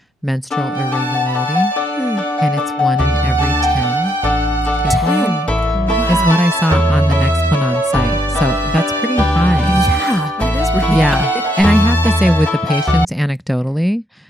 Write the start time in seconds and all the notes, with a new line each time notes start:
0.50 D4 A4 D5 F#5
0.74 G5
0.92 D4 A4 D5 F#5 A5
1.14 A4 D5 F#5
1.28 B5
1.34 D4 A4 D5 F#5 A5
1.55 A4 D5 F#5
1.75 D4 A4 D5 F#5
2.17 D4 A4 D5 F#5
2.38 A4 D5 F#5
2.57 D4 A4 D5 F#5
2.79 A4 D5 F#5
2.99 D2 D4 A4 D5 F#5
3.20 F#5
3.40 D4 A4 D5 F#5 A5
3.61 A4 D5 F#5 G5
3.82 D4 A4 D5 F#5
4.05 G5
4.23 A1 D4 A4 D5 F#5
4.65 D4 A4 D5 F#5
4.86 A4 D5 E5 F#5
5.06 D4 A4 D5 F#5
5.48 A1 E4 A4 C#5 E5
5.88 E4 A4 C#5 E5
6.10 A4 C#5 E5 B5
6.29 E4 A4 C#5 E5 A5
6.51 A4 C#5 E5
6.70 E2 E4 A4 C#5 E5
7.11 E4 A4 C#5 E5
7.53 E4 A4 C#5 E5
7.74 A4 C#5 E5
7.93 G1 D4 G4 B4 D5
8.35 D4 G4 B4 D5 E5
8.77 D4 G4 B4 D5
9.17 D2 D4 G4 B4 D5 G5
9.58 D4 G4 B4 D5 G5
9.99 D4 G4 B4 D5
10.40 A1 E4 A4 C#5 E5
10.61 F#5
10.82 E4 A4 C#5 E5
11.04 A5
11.12 G5
11.20 E4 A4 C#5 E5 F#5
11.44 A4 C#5 E5
11.52 E5
11.62 E2 E4 A4 C#5 E5 A5
12.04 E4 A4 C#5 E5
12.26 A4 C#5 E5
12.46 E4 A4 C#5 E5
12.67 A4 C#5 E5 G5
12.87 D2 D4 A4 D5 F#5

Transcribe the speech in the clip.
menstrual irregularity, Hmm. and it's one in every 10 people. Ten. Wow. Is what I saw on the Nexplanon site. So that's pretty high. Yeah, that is really Yeah. high. And I have to say, with the patients, anecdotally,